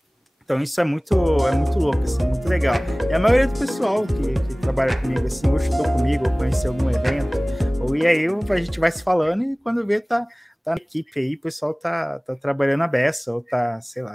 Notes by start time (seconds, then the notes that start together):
1.11 C#2 C3 F3 G#3 C4 D#4 F4 G#4 C5 C#5, kick, low conga, shaker
1.26 shaker
1.39 C4 G#4 F5, open hi-hat, shaker
1.52 C#2 C4 D#4 F4 G#4, cross-stick, low bongo, shaker
1.66 high bongo, shaker
1.80 C4 G#4, shaker
1.93 C2 C4 D#4 F4 G#4, kick, cross-stick, shaker
2.07 C#4 A#4, shaker
2.20 F4 C5 D#5, kick, low conga, shaker
2.34 shaker
2.47 C#2 F4 C#5, low bongo, shaker
2.61 F4 C#5, shaker
2.74 A#1 F4 C5, kick, clap, high bongo, low conga, shaker
2.88 C4 D#4 F4 G#4, low bongo, shaker
3.00 G#1 C#4 A#4 C#5, cross-stick, high bongo, shaker
3.15 C4 G#4, shaker
3.27 F#1 F#3 A#3 C#4 F4 G#4 A#4, kick, low conga, shaker
3.42 shaker
3.55 C4 G#4, open hi-hat, shaker
3.68 A#3 C#4 F4 G#4, cross-stick, low bongo, shaker
3.82 high bongo, shaker
3.96 C4 G#4, shaker
4.09 F#1 A#3 C#4 F4 G#4, kick, shaker
4.23 C#4 A#4, shaker
4.36 F4 C#5, kick, low conga, shaker
4.50 shaker
4.63 F#4 D#5, kick, low bongo, shaker
4.77 F#4 D#5, shaker
4.90 F1 F4 C#5, kick, clap, high bongo, low conga, shaker
5.04 A#3 C#4 F4 G#4, low bongo, shaker
5.16 F1 C#4 A#4, kick, cross-stick, high bongo, shaker
5.31 C4 G#4, shaker
5.44 C#2 G#3 C4 D#4 F4 G#4 C5 C#5, kick, low conga, shaker
5.58 shaker
5.71 C4 G#4 F5, open hi-hat, shaker
5.79 D#5
5.84 C#2 C4 D#4 F4 G#4 F5, cross-stick, low bongo, shaker
5.98 high bongo, shaker
6.12 C4 G#4, shaker
6.25 C2 C4 D#4 F4 G#4, kick, cross-stick, shaker
6.39 C#4 A#4, shaker
6.52 F4 C5 D#5, kick, low conga, shaker
6.66 shaker
6.79 C#2 F4 C#5, low bongo, shaker
6.93 F4 C#5 D#5, shaker
7.06 A#1 F4 C5, kick, clap, high bongo, low conga, shaker
7.20 C4 D#4 F4 G#4, low bongo, shaker
7.32 G#1 C#4 A#4 C#5, cross-stick, high bongo, shaker
7.47 C4 G#4, shaker
7.60 F#1 F#3 A#3 C#4 F4 G#4 A#4, kick, low conga, shaker
7.75 shaker
7.87 C4 G#4, shaker
8.01 A#3 C#4 F4 G#4, cross-stick, low bongo, shaker
8.14 high bongo, shaker
8.29 C4 G#4, shaker
8.41 F#1 A#3 C#4 F4 G#4, kick, shaker
8.56 C#4 A#4, shaker
8.68 F4 C#5, kick, low conga, shaker
8.82 shaker
8.95 F#4 D#5, kick, open hi-hat, low bongo, shaker
9.09 F#4 D#5, cross-stick, shaker
9.22 F1 F4 C#5, kick, snare, high bongo, low conga, shaker
9.36 A#3 C#4 F4 G#4, low bongo, shaker
9.41 snare
9.50 F1 C#4 A#4, high bongo, shaker
9.59 floor tom
9.64 C4 G#4, shaker